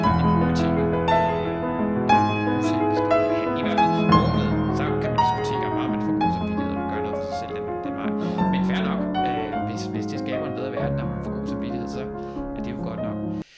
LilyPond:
\new Staff \with { instrumentName = "Grand piano" } { \time 12/8 \key e \major \tempo 4. = 56 << { b''4. a''4. gis''4. e''4 gis''8 | \key des \major c'''4. bes''4. aes''4. r4. | a''4 fis''8 f''4 ees''8 des''4. r4 ees''8 | } \\ { <e,, e,>16 gis16 b16 e'16 gis'16 b'16 e''16 gis'16 e'16 b16 gis16 b,16 gis,16 gis16 b16 e'16 gis'16 b'16 gis'16 e'16 b16 gis16 e16 gis16 | <ees,, ees,>16 aes16 ees'16 ges'16 aes'16 ees''16 ges''16 aes'16 ges'16 ees'16 aes16 ees16 f,16 aes16 des'16 f'16 aes'16 des''16 f''16 aes'16 f'16 des'16 aes16 f16 | <fis,, fis,>16 fis16 a16 d'16 fis'16 a'16 aes,16 ges16 aes16 c'16 ges'16 aes'16 des,16 f16 aes16 des'16 f'16 aes'16 f'16 des'16 aes16 f16 aes,16 f16 | } >> }